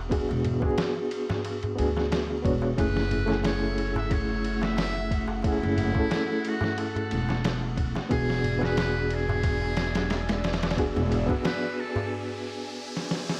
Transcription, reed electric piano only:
0.09 B3 D4 F#4 G#4
0.60 B3 D4
0.64 F#4 G#4
1.76 B3 D4 F#4 G#4
2.42 B3 D4 F#4 C#5
2.76 A3 C#4 E4 G#4
3.26 A3 C#4
3.30 E4 G#4
5.44 A3 C#4 E4 G#4
5.94 A3 C#4 E4
5.99 A4
8.09 B3 D4 F#4 G#4
8.59 B3 D4 F#4
8.65 G#4
10.77 B3 D4 F#4 G#4
11.26 B3 D4
11.30 F#4 B4

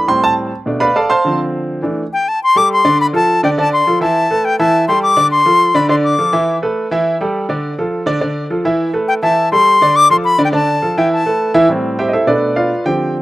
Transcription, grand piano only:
0.07 A2 G3 C4 C6
0.24 A5
0.66 B2 A3 D4
0.80 B4 D5 F5 B5
0.96 A4 D5 F5 A5
1.10 C5 F5 A5 C6
1.25 D3 F3 C4
1.82 E3 A3 D4
2.56 G3 G4 A4
2.84 D3 D4 D5
3.13 F3 F4 A4
3.43 D3 D4 D5
3.58 D3 D4 D5
3.87 F3 F4 A4
4.01 E3 E4 E5
4.30 A3 A4 B4
4.59 E3 E4 E5
4.88 G3 G4 A4
5.17 D3 D4 D5
5.45 F3 F4 A4
5.74 D3 D4 D5
5.89 D3 D4 D5
6.18 F3 F4 A4
6.33 E3 E4 E5
6.62 A3 A4 B4
6.91 E3 E4 E5
7.21 G3 G4 A4
7.49 D3 D4 D5
7.78 F3 F4 A4
8.06 D3 D4 D5
8.21 D3 D4 D5
8.50 F3 F4 A4
8.65 E3 E4 E5
8.93 A3 A4 B4
9.23 E3 E4 E5
9.52 G3 G4 A4
9.81 D3 D4 D5
10.10 F3 F4 A4
10.38 D3 D4 D5
10.52 D3 D4 D5
10.82 F3 F4 A4
10.98 E3 E4 E5
11.26 A3 A4 B4
11.54 E3 E4 E5
11.69 A2 G3 C4
11.99 G4 C5 E5 G5
12.08 D#5
12.13 E4 A4 C5 E5
12.27 B2 A3 D4 A4 B4 D5
12.56 F4 B4 D5 F5
12.85 D3 F3 C4 G4 G5

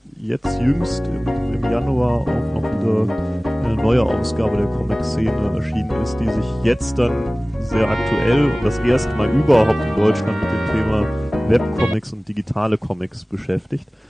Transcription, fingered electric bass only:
0.45 F#1
0.90 A#1
1.36 F#1
1.63 A#1
1.81 C#2
2.27 D#2
2.72 G2
3.18 F2
3.45 D#2
3.63 C#2
3.91 C#2
4.09 D#2
4.55 B1
5.00 D#2
5.27 C#2
5.45 D#2
5.90 C#2
6.35 B1
6.80 C#2
7.26 A#1
7.53 F1
7.71 F#1
8.17 A#1
8.62 G#1
8.89 F#1
9.07 C#2
9.52 D#2
9.97 G2
10.43 F2
10.70 D#2
10.88 C#2
11.33 D#2
11.78 F2

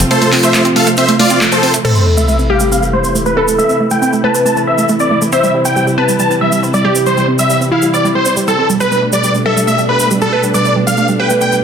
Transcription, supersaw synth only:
0.11 A4 C5
0.43 C5 E5
0.76 A4 F5
0.98 C5 E5
1.19 F4 D5
1.52 A4 C5
1.85 C5
2.17 E5
2.50 F5
2.72 F5
2.93 C5
3.26 B4
3.58 E5
3.91 G5
4.24 A5
4.46 A5
4.67 E5
5.00 D5
5.33 E5
5.65 G5
5.98 A5
6.19 A5
6.41 E5
6.74 D5
7.07 C5
7.39 E5
7.72 F5
7.94 D5
8.15 C5
8.48 A4
8.80 B4
9.13 D5
9.46 E5
9.67 E5
9.89 B4
10.22 A4
10.54 D5
10.87 F5
11.19 G5
11.41 G5

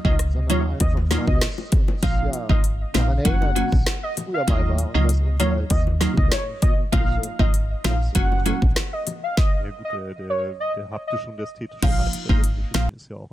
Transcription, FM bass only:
0.05 C#2
0.50 D#2
0.81 D#2
1.27 C#2
2.03 A#1
2.49 G#1
2.95 A#1
3.26 F#1
3.72 A#1
4.48 D#2
4.95 C#2
5.40 D#2
5.71 D#2
6.17 C#2
6.93 A#1
7.39 G#1
7.85 A#1
8.15 F#1
8.62 A#1
11.83 A#1
12.29 G#1
12.74 A#1

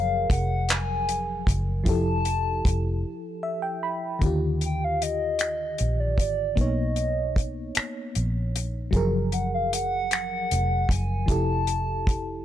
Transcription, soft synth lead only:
Already playing: F5
0.31 F#5
0.70 G#5
1.88 A5
4.66 G5
4.84 F5
5.03 D#5
6.00 D5
6.21 D5
6.59 D#5
9.33 F#5
9.54 F5
9.74 F#5
10.91 G#5
11.31 A5

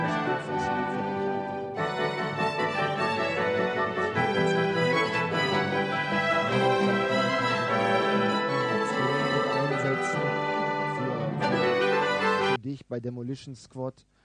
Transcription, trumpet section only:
0.05 F#5
0.26 E5
0.48 D5
0.92 D5
11.41 G4
11.51 G4
11.61 A4
11.80 B4
11.91 C5
12.00 D5
12.20 C5
12.40 B4

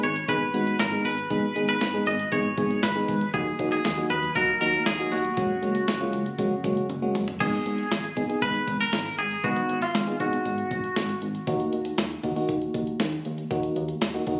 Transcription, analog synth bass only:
0.03 G#1
0.28 G#1
0.54 G#1
0.79 G#1
1.05 G#1
1.30 G#1
1.56 G#1
1.81 G#1
2.07 G#1
2.32 G#1
2.57 G#1
2.83 G#1
3.08 G#1
3.34 D#2
3.59 D#2
3.85 D#2
4.10 D#2
4.35 D#2
4.61 D#2
4.86 D#2
5.12 D#2
5.37 F#1
5.62 F#1
5.88 F#1
6.13 F#1
6.38 F#1
6.64 F#1
6.90 F#1
7.15 F#1
7.41 G#1
7.66 G#1
7.91 G#1
8.17 G#1
8.42 G#1
8.68 G#1
8.93 G#1
9.18 G#1
9.44 G#1
9.69 G#1
9.95 G#1
10.20 G#1
10.46 G#1
10.71 G#1
10.97 G#1
11.22 G#1
11.47 D#2
11.73 D#2
11.98 D#2
12.24 D#2
12.49 D#2
12.74 D#2
13.00 D#2
13.25 D#2
13.51 D#2
13.76 D#2
14.01 D#2
14.27 D#2

